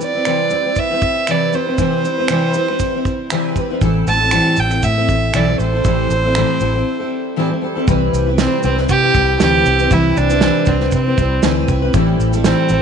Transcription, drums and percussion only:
0.01 shaker
0.25 finger snap, shaker
0.50 shaker
0.76 kick, shaker
1.02 kick, shaker
1.27 finger snap, shaker
1.53 shaker
1.78 kick, shaker
2.05 shaker
2.28 finger snap, shaker
2.54 shaker
2.69 finger snap
2.79 kick, shaker
3.05 kick, shaker
3.30 finger snap, shaker
3.56 kick, shaker
3.81 kick, shaker
4.07 shaker
4.31 finger snap, shaker
4.56 shaker
4.71 finger snap, shaker
4.83 kick, shaker
5.09 kick, shaker
5.34 finger snap, shaker
5.59 shaker
5.84 kick, shaker
6.10 shaker
6.35 finger snap, shaker
6.60 shaker
7.88 kick, shaker
8.14 shaker
8.38 snare, shaker
8.63 shaker
8.78 snare
8.89 kick, shaker
9.15 kick, shaker
9.40 snare, shaker
9.66 shaker
9.79 shaker
9.91 kick, shaker
10.17 shaker
10.30 shaker
10.41 snare, shaker
10.66 kick, shaker
10.80 snare
10.92 kick, shaker
11.18 kick, shaker
11.43 snare, shaker
11.68 kick, shaker
11.94 kick, shaker
12.20 shaker
12.33 shaker
12.44 snare, shaker
12.69 shaker

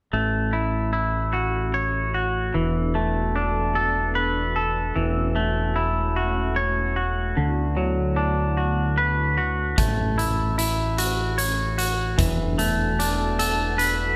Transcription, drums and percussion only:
9.78 kick, closed hi-hat
10.19 closed hi-hat
10.59 closed hi-hat
10.98 closed hi-hat
11.39 closed hi-hat
11.79 closed hi-hat
12.19 kick, closed hi-hat
12.59 closed hi-hat
13.00 closed hi-hat
13.39 closed hi-hat
13.79 closed hi-hat

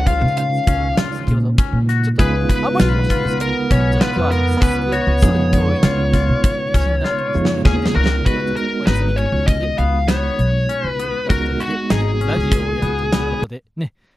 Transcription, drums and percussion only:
0.07 kick, closed hi-hat
0.37 closed hi-hat
0.67 kick, closed hi-hat
0.97 snare, closed hi-hat
1.28 closed hi-hat
1.58 kick, closed hi-hat
1.89 snare, closed hi-hat
2.19 kick, closed hi-hat
2.49 kick, closed hi-hat
2.80 snare, closed hi-hat
3.10 kick, closed hi-hat
3.40 closed hi-hat
3.71 kick, closed hi-hat
4.01 snare, closed hi-hat
4.31 snare, closed hi-hat
4.61 kick, snare, closed hi-hat
4.92 closed hi-hat
5.22 kick, closed hi-hat
5.53 kick, closed hi-hat
5.83 snare, closed hi-hat
6.13 kick, snare, closed hi-hat
6.44 kick, closed hi-hat
6.74 kick, closed hi-hat
7.04 snare
7.45 snare
7.65 kick, snare
7.86 snare
8.06 snare
8.26 kick, closed hi-hat
8.56 closed hi-hat
8.87 snare, closed hi-hat
9.17 closed hi-hat
9.48 kick, closed hi-hat
9.78 closed hi-hat
10.08 snare, closed hi-hat
10.39 closed hi-hat
10.69 closed hi-hat
10.99 closed hi-hat
11.30 kick, closed hi-hat
11.60 closed hi-hat
11.90 snare, closed hi-hat
12.21 closed hi-hat
12.51 kick, closed hi-hat
12.82 closed hi-hat
13.12 snare, closed hi-hat

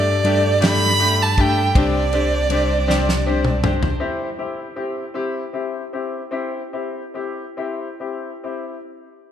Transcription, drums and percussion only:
0.25 ride
0.62 snare, ride
1.01 ride
1.38 kick, ride
1.75 kick, ride
2.13 ride
2.50 ride
2.90 snare
3.09 snare
3.45 mid tom
3.64 mid tom
3.83 floor tom

